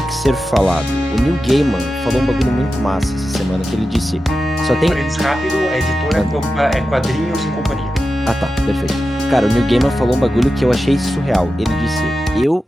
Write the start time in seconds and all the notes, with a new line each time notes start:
Already playing: A#1 A#2 D#3 A#5
0.25 D#3 C#5, kick, closed hi-hat
0.56 C#2 C#3 C#4, kick, crash
0.87 C#3, closed hi-hat
1.18 C#2 C#3, kick, closed hi-hat
1.49 C#3 C#4, snare, closed hi-hat
1.80 C#3, closed hi-hat
2.10 G#1 C#3, closed hi-hat
2.41 C#2 G#2 G#3, kick, closed hi-hat
2.72 C#3 G#3, closed hi-hat
3.03 C#2 C#3, kick, closed hi-hat
3.34 C#3 F#3, snare, closed hi-hat
3.64 C#3, snare, closed hi-hat
3.95 E2 C#3, kick, closed hi-hat
4.26 D#2 D#3 D#4, kick, closed hi-hat
4.57 D#3, closed hi-hat
4.87 D#2 D#3, kick, closed hi-hat
5.18 D#3 D#4, snare, closed hi-hat
5.50 D#3, closed hi-hat
5.80 E2 D#3, closed hi-hat
6.11 D#2 A3, kick, closed hi-hat
6.41 D#3 A3, closed hi-hat
6.72 D#2 D#3, kick, closed hi-hat
6.96 A3
7.04 D#3 G#3, snare, closed hi-hat
7.33 D#3, snare, closed hi-hat
7.65 G#1 D#3, kick, closed hi-hat
7.95 C#2 C#3 C#4, kick, closed hi-hat
8.26 C#3, closed hi-hat
8.57 C#2 C#3, kick, closed hi-hat
8.88 C#3 C#4, snare, closed hi-hat
9.19 C#3, closed hi-hat
9.50 G#1 C#3, closed hi-hat
9.81 C#2 G#2 G#3, kick, closed hi-hat
10.12 C#3 G#3, closed hi-hat
10.42 C#2 C#3, kick, closed hi-hat
10.73 C#3 F#3, snare, closed hi-hat
11.04 C#3, snare, closed hi-hat
11.34 E2 C#3, kick, closed hi-hat
11.65 D#2 D#3 D#4, kick, closed hi-hat
11.96 D#3, closed hi-hat
12.27 D#2 D#3, kick, closed hi-hat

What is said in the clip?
que ser falado. O Neil Gaiman falou um bagulho muito massa essa semana, que ele disse. Só tem Parênteses rápido, a editora é, Manda. é Quadrinhos em Companhia. Ah, tá, perfeito. Cara, o Neil Gaiman falou um bagulho que eu achei surreal. Ele disse: Eu